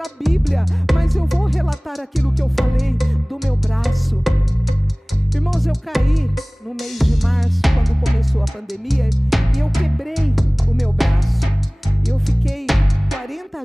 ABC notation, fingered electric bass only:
X:1
M:4/4
L:1/16
Q:1/4=71
K:Dm
V:1 name="Fingered electric bass" clef=bass
z D,, F,,2 D,,2 C,,2 z2 C,,2 A,,,2 D,, z | G,,,2 F,,,2 G,,, B,,, G,,, z G,,,2 B,,, z G,,,2 z2 | z D,, F,,2 D,,2 C,,2 z2 C,,2 A,,,2 D,, z | G,,,2 F,,,2 G,,, B,,, G,,, z G,,,2 B,,, z G,,,2 z2 |]